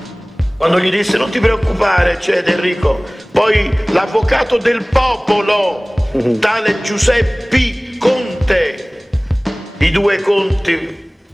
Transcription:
0.05 closed hi-hat medium
0.28 closed hi-hat soft
0.40 kick loud
0.40 closed hi-hat medium
0.63 closed hi-hat soft
0.77 closed hi-hat medium
0.98 closed hi-hat soft
1.09 snare loud
1.09 clap medium
1.09 closed hi-hat medium
1.29 closed hi-hat soft
1.44 kick medium
1.44 closed hi-hat medium
1.63 kick medium
1.67 closed hi-hat soft
1.82 closed hi-hat medium
1.98 kick medium
1.98 closed hi-hat soft
2.15 closed hi-hat medium
2.35 closed hi-hat soft
2.49 snare loud
2.49 clap loud
2.49 closed hi-hat medium
2.73 closed hi-hat soft
2.83 kick medium
2.83 closed hi-hat medium
3.07 closed hi-hat soft
3.20 closed hi-hat medium
3.42 closed hi-hat medium
3.55 kick medium
3.55 closed hi-hat medium
3.73 kick medium
3.77 closed hi-hat soft
3.88 snare medium
3.88 clap medium
3.88 closed hi-hat medium
4.08 closed hi-hat soft
4.23 kick medium
4.23 closed hi-hat medium
4.46 closed hi-hat soft
4.61 closed hi-hat medium
4.80 snare soft
4.80 closed hi-hat soft
4.92 kick medium
4.92 closed hi-hat medium
5.14 closed hi-hat soft
5.28 snare loud
5.28 clap medium
5.28 closed hi-hat medium
5.52 closed hi-hat soft
5.63 closed hi-hat medium
5.86 closed hi-hat soft
5.97 kick loud
5.97 closed hi-hat medium
6.20 closed hi-hat soft
6.34 closed hi-hat medium
6.56 closed hi-hat soft
6.68 snare loud
6.68 clap medium
6.68 closed hi-hat medium
6.88 closed hi-hat soft
7.02 kick medium
7.02 closed hi-hat medium
7.21 kick medium
7.26 closed hi-hat medium
7.40 closed hi-hat medium
7.56 kick medium
7.56 closed hi-hat soft
7.73 closed hi-hat medium
7.93 closed hi-hat medium
8.07 snare loud
8.07 clap loud
8.07 closed hi-hat medium
8.31 closed hi-hat soft
8.41 kick loud
8.41 closed hi-hat medium
8.65 closed hi-hat soft
8.78 closed hi-hat medium
9.00 closed hi-hat soft
9.13 kick medium
9.13 closed hi-hat medium
9.31 kick medium
9.35 closed hi-hat soft
9.46 snare medium
9.46 clap medium
9.46 closed hi-hat medium
9.66 closed hi-hat soft
9.81 kick loud
9.81 closed hi-hat medium
10.04 closed hi-hat soft
10.19 closed hi-hat medium
10.38 snare soft
10.38 closed hi-hat soft
10.51 kick medium
10.51 closed hi-hat medium

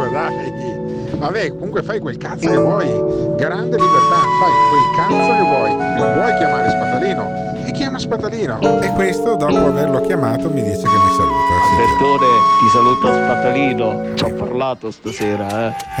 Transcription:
0.00 1.10 A1 loud
0.00 2.40 A3 medium
0.00 2.41 E4 medium
0.00 2.42 F#4 medium
0.00 2.43 B4 medium
0.00 2.44 C#5 medium
0.00 0.45 A5 medium
1.14 2.42 A1 loud
2.43 3.74 E1 loud
2.43 5.05 E3 medium
2.43 5.06 E4 medium
2.43 5.07 F#4 medium
2.48 5.08 A4 medium
2.48 2.54 C#5 medium
2.57 5.12 D5 medium
3.78 5.07 E1 loud
3.78 4.26 C#6 loud
4.24 5.14 B5 loud
5.09 5.78 F#1 loud
5.09 5.98 F#3 medium
5.09 5.99 C#4 medium
5.09 5.99 G#4 medium
5.09 5.99 A#4 medium
5.09 5.18 D#5 medium
5.09 5.78 G#5 loud
5.19 6.02 E5 medium
5.77 5.98 A#1 loud
5.77 7.50 F#5 medium
5.95 8.15 B1 loud
5.95 8.58 B2 medium
5.95 8.59 B3 medium
5.95 8.60 A4 medium
6.01 8.61 C#5 medium
6.01 8.62 E5 medium
8.19 9.48 G1 loud
8.62 9.51 G3 medium
8.62 9.51 D4 medium
8.62 9.52 A4 medium
8.62 9.52 A#4 medium
8.62 9.53 F5 medium
9.48 10.80 F#1 loud
9.48 12.99 F#3 medium
9.48 13.00 C#4 medium
9.48 13.01 G#4 medium
9.54 13.02 A4 medium
9.54 13.03 E5 medium
10.84 13.01 F#1 loud
10.84 11.23 C#6 loud
11.23 11.32 C#6 medium
11.30 12.20 B5 loud
12.19 13.08 C#6 loud
13.01 14.63 A1 loud
13.01 14.63 A2 medium
13.01 14.63 A3 medium
13.01 14.63 F#4 medium
13.07 14.63 B4 medium
13.07 14.63 C#5 medium
13.07 13.94 F#5 medium

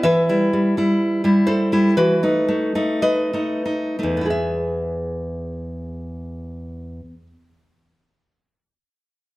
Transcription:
0.03 0.28 E3 soft
0.03 1.44 B4 soft
0.03 1.43 E5 medium
0.29 0.52 G3 soft
0.29 0.77 E4 soft
0.53 0.76 G3 soft
0.77 1.23 G3 soft
0.77 1.24 E4 soft
1.24 1.71 G3 soft
1.24 1.46 E4 soft
1.47 1.72 E4 soft
1.47 1.93 A4 soft
1.47 1.94 C5 medium
1.72 1.94 G3 soft
1.72 1.94 E4 soft
1.97 2.21 E3 soft
1.97 2.98 F#4 soft
1.97 2.98 B4 medium
2.23 2.47 A3 soft
2.23 2.74 D#4 soft
2.48 2.74 A3 soft
2.75 3.32 A3 soft
2.75 3.33 D#4 soft
3.02 3.61 B4 soft
3.02 3.62 D#5 medium
3.33 3.98 A3 soft
3.33 3.64 D#4 soft
3.65 3.98 D#4 soft
3.99 4.28 A3 soft
3.99 4.28 D#4 soft
4.03 6.99 E2 soft
4.17 7.13 B3 soft
4.21 4.30 E4 soft
4.26 7.22 G#4 soft
4.30 7.27 E5 soft

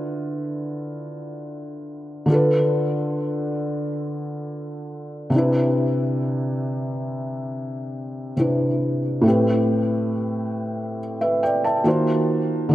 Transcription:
0.00 2.23 D3 medium
0.00 2.24 D4 medium
0.00 2.25 E4 medium
0.00 2.26 F4 medium
0.00 2.27 B4 medium
2.26 5.28 D3 medium
2.26 5.29 D4 medium
2.26 5.30 F4 medium
2.32 5.31 A4 medium
2.32 5.32 B4 medium
5.30 8.32 C3 medium
5.30 8.33 C4 medium
5.34 8.34 D4 medium
5.34 8.35 E4 medium
5.38 8.36 B4 medium
8.37 9.24 C3 medium
8.37 9.24 C4 medium
8.37 9.25 D4 medium
8.37 9.25 E4 medium
8.37 9.26 B4 medium
9.21 11.80 A2 medium
9.21 11.81 A3 medium
9.25 11.82 C4 medium
9.25 11.83 G4 medium
9.30 10.98 B4 medium
11.21 11.42 B4 medium
11.21 11.41 E5 medium
11.43 11.63 D5 medium
11.43 11.63 G5 medium
11.64 12.06 E5 medium
11.64 12.05 A5 medium
11.84 12.72 D#3 medium
11.84 12.72 A#3 medium
11.84 12.73 F4 medium
11.84 12.73 F#4 medium
11.84 12.74 C5 medium
12.69 12.74 D3 medium
12.69 12.74 D4 medium

